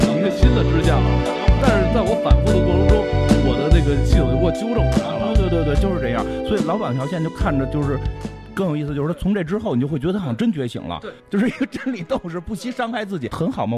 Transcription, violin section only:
0.00 0.39 B3 medium
0.00 0.39 G#4 medium
0.00 0.39 E5 loud
0.42 2.44 B3 medium
0.42 2.44 A4 loud
0.42 2.44 D5 loud
2.48 4.09 D4 medium
2.48 4.09 B4 medium
2.48 4.09 F#5 loud
4.13 6.55 G4 medium
4.13 6.55 G5 medium
6.59 7.39 B4 medium
6.59 7.39 B5 loud
7.40 9.42 A4 medium
7.40 9.42 A5 medium
9.45 10.66 G4 medium
9.45 10.66 G5 medium

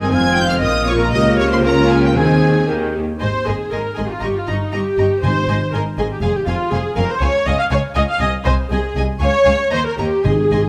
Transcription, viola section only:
0.00 1.09 C4 medium
0.00 0.13 D#4 medium
0.13 0.62 F4 medium
0.63 1.12 F4 medium
1.13 1.63 A#3 medium
1.13 1.64 G4 medium
1.63 2.16 C#4 medium
1.63 2.16 F4 medium
2.16 2.67 C4 medium
2.16 2.67 G#4 medium
2.68 3.00 A#3 medium
2.68 3.00 G4 medium
3.21 3.45 C5 medium
3.47 3.73 G#4 medium
3.72 3.98 A#4 medium
3.98 4.11 G#4 medium
4.11 4.23 F4 medium
4.24 4.36 G4 medium
4.36 4.48 F4 medium
4.49 4.74 D#4 medium
4.74 5.24 G4 medium
5.23 5.72 C5 medium
5.73 5.81 A#4 medium
5.98 6.03 G#4 medium
6.11 6.23 G4 medium
6.22 6.35 G#4 medium
6.35 6.47 G4 medium
6.47 6.72 F4 medium
6.73 6.97 G#4 medium
6.97 7.09 A#4 medium
7.10 7.22 C5 medium
7.22 7.46 C#5 medium
7.46 7.58 D#5 medium
7.59 7.64 F5 medium
7.71 7.79 C#5 medium
7.96 8.01 D#5 medium
8.09 8.21 F5 medium
8.22 8.30 D#5 medium
8.46 8.54 C5 medium
8.71 8.95 G#4 medium
9.22 9.69 C#5 medium
9.73 9.86 C5 medium
9.86 9.99 A#4 medium
9.99 10.25 G4 medium
10.25 10.68 G#4 medium

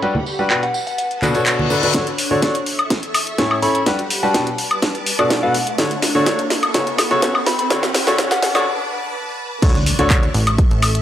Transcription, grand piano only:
0.02 0.13 G3 medium
0.02 0.13 D4 medium
0.02 0.13 F#4 medium
0.02 0.13 G4 medium
0.02 0.13 B4 medium
0.39 0.48 G3 medium
0.39 0.48 D4 medium
0.39 0.48 F#4 medium
0.39 0.48 G4 medium
0.39 0.48 B4 medium
0.50 0.61 B2 medium
0.50 0.61 D4 medium
0.50 0.61 F#4 medium
0.50 0.61 G4 medium
0.50 0.61 B4 medium
1.22 1.33 B2 medium
1.22 1.33 D4 medium
1.22 1.33 F#4 medium
1.22 1.33 A4 medium
1.22 1.33 B4 medium
1.35 1.68 B2 medium
1.35 1.68 D4 medium
1.35 1.68 F#4 medium
1.35 1.68 A4 medium
1.35 1.68 C#5 medium
1.70 1.81 D3 medium
1.70 1.81 D4 medium
1.70 1.81 F#4 medium
1.70 1.81 A4 medium
1.70 1.81 B4 medium
1.83 1.93 D3 medium
1.83 1.93 D4 medium
1.83 1.93 F#4 medium
1.83 1.93 A4 medium
1.83 1.93 B4 loud
1.94 2.05 D3 medium
1.94 2.05 D4 medium
1.94 2.05 F#4 medium
1.94 2.05 A4 medium
1.94 2.05 C#5 medium
2.31 2.40 D3 medium
2.31 2.40 D4 medium
2.31 2.40 F#4 medium
2.31 2.40 A4 medium
2.31 2.40 C#5 loud
2.42 2.53 D4 medium
2.42 2.53 F#4 medium
2.42 2.53 A4 medium
2.42 2.53 C#5 medium
3.38 3.55 A2 medium
3.38 3.55 C#4 medium
3.38 3.55 E4 medium
3.38 3.55 A4 medium
3.38 3.55 C#5 loud
3.62 3.79 C#4 medium
3.62 3.79 E4 medium
3.62 3.79 A4 medium
3.62 3.79 C#5 medium
3.86 3.97 G3 medium
3.86 3.97 D4 medium
3.86 3.97 F#4 medium
3.86 3.97 G4 medium
3.86 3.97 B4 medium
4.23 4.32 G3 medium
4.23 4.32 D4 medium
4.23 4.32 F#4 medium
4.23 4.32 G4 medium
4.23 4.32 B4 medium
4.34 4.45 B2 medium
4.34 4.45 D4 medium
4.34 4.45 F#4 medium
4.34 4.45 G4 medium
4.34 4.45 B4 loud
5.19 5.40 B2 medium
5.19 5.40 D4 medium
5.19 5.40 F#4 medium
5.19 5.40 A4 medium
5.19 5.40 D5 medium
5.43 5.53 B2 medium
5.43 5.53 D4 medium
5.43 5.53 F#4 medium
5.43 5.53 A4 medium
5.43 5.53 B4 medium
5.78 5.89 D3 medium
5.78 5.89 D4 medium
5.78 5.89 F#4 medium
5.78 5.89 A4 medium
5.78 5.89 C#5 medium
6.15 6.24 D3 medium
6.15 6.24 D4 medium
6.15 6.24 F#4 medium
6.15 6.24 A4 medium
6.15 6.24 C#5 medium
6.26 6.37 D4 medium
6.26 6.37 F#4 medium
6.26 6.37 C#5 medium
6.74 6.85 C#3 medium
6.74 6.85 C#4 medium
6.74 6.85 F#4 medium
6.74 6.85 A4 medium
6.74 6.85 C#5 medium
7.11 7.20 C#3 medium
7.11 7.20 C#4 medium
7.11 7.20 F#4 medium
7.11 7.20 A4 medium
7.11 7.20 C#5 loud
7.22 7.33 C#4 medium
7.22 7.33 F#4 medium
7.22 7.33 A4 medium
7.22 7.33 C#5 medium
7.70 7.81 D3 medium
7.70 7.81 D4 medium
7.70 7.81 F#4 medium
7.70 7.81 A4 medium
7.70 7.81 C#5 medium
8.07 8.16 D3 medium
8.07 8.16 D4 medium
8.07 8.16 F#4 medium
8.07 8.16 A4 medium
8.07 8.16 C#5 loud
8.18 8.29 F#4 medium
8.18 8.29 A4 medium
8.18 8.29 C#5 medium
8.55 8.64 D3 medium
8.55 8.64 D4 medium
8.55 8.64 F#4 medium
8.55 8.64 A4 medium
8.55 8.64 C#5 loud
9.62 9.73 D3 medium
9.62 9.73 D4 medium
9.62 9.73 F#4 medium
9.62 9.73 A4 medium
9.62 9.73 C#5 medium
9.99 10.08 D3 loud
9.99 10.08 D4 medium
9.99 10.08 F#4 medium
9.99 10.08 A4 medium
9.99 10.08 C#5 loud
10.10 10.21 D4 medium
10.10 10.21 F#4 medium
10.10 10.21 A4 medium

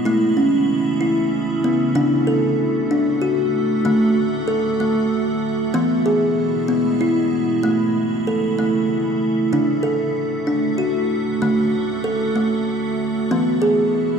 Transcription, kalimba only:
0.05 1.92 A3 medium
0.05 0.37 E4 medium
0.37 1.00 C#4 medium
1.01 1.64 E4 medium
1.64 1.96 B3 medium
1.95 3.81 D3 medium
1.95 2.27 D4 medium
2.27 2.90 A4 medium
2.91 3.22 D4 medium
3.21 3.85 F#4 medium
3.85 5.71 D3 medium
3.85 4.48 A3 medium
4.48 4.79 A4 medium
4.80 5.43 A3 medium
5.74 7.60 E3 medium
5.74 6.06 B3 medium
6.06 6.69 G#4 medium
6.68 7.00 B3 medium
7.01 7.64 E4 medium
7.63 8.26 A3 medium
8.27 8.58 A4 medium
8.59 9.21 A3 medium
9.53 11.38 D3 medium
9.53 9.84 D4 medium
9.83 10.47 A4 medium
10.47 10.79 D4 medium
10.78 11.41 F#4 medium
11.42 13.27 D3 medium
11.42 12.05 A3 medium
12.04 12.36 A4 medium
12.36 12.99 A3 medium
13.31 14.18 E3 medium
13.31 13.62 B3 medium
13.62 14.18 G#4 medium

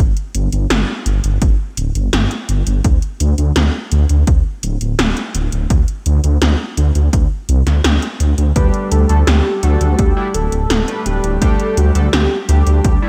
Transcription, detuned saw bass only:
0.00 0.13 G1 loud
0.35 0.48 G1 medium
0.52 0.66 G1 medium
0.70 0.84 G1 loud
1.06 1.20 G1 medium
1.24 1.38 G1 medium
1.42 1.55 G1 loud
1.77 1.91 D1 loud
1.95 2.09 G1 medium
2.13 2.27 G1 loud
2.49 2.63 G1 loud
2.67 2.80 G1 medium
2.85 2.98 D2 loud
3.20 3.34 D2 medium
3.38 3.52 D2 medium
3.56 3.70 D2 loud
3.92 4.05 D2 medium
4.10 4.23 D2 medium
4.27 4.41 D2 loud
4.63 4.77 D1 medium
4.81 4.95 D1 medium
4.99 5.13 D1 loud
5.35 5.48 D1 medium
5.52 5.66 D1 medium
5.70 5.84 D2 loud
6.06 6.20 D2 medium
6.24 6.38 D2 medium
6.42 6.55 D2 loud
6.77 6.91 D2 medium
6.95 7.09 D2 medium
7.13 7.27 D2 loud
7.49 7.63 C2 medium
7.67 7.80 D2 medium
7.84 7.98 D2 loud
8.20 8.34 D2 medium
8.38 8.52 D2 medium
8.56 8.70 D2 loud
8.92 9.05 D2 medium
9.09 9.23 D2 medium
9.27 9.41 D2 loud
9.63 9.77 D2 medium
9.81 9.95 D2 medium
9.99 10.13 D2 loud
10.34 10.48 D1 loud
10.52 10.66 D1 medium
10.70 10.84 D1 loud
11.06 11.20 D1 medium
11.24 11.38 D1 medium
11.42 11.55 D2 loud
11.77 11.91 D2 medium
11.95 12.09 D2 medium
12.13 12.27 D2 loud
12.49 12.63 D2 medium
12.67 12.80 D2 medium
12.84 12.98 D2 loud

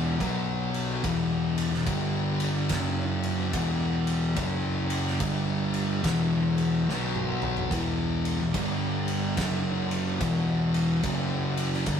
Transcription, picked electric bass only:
0.00 0.16 E1 medium
0.20 1.00 B1 medium
1.04 1.68 E1 medium
1.70 1.85 E1 medium
1.87 2.67 G1 medium
2.70 3.50 F#1 loud
3.53 4.33 E1 medium
4.36 5.16 F#1 medium
5.20 6.00 G1 medium
6.03 6.83 E1 loud
6.87 7.67 B1 medium
7.72 8.36 E1 medium
8.40 8.53 E1 medium
8.54 9.33 G1 medium
9.37 10.16 F#1 medium
10.20 11.00 E1 medium
11.03 11.83 F#1 medium
11.87 12.00 G1 loud

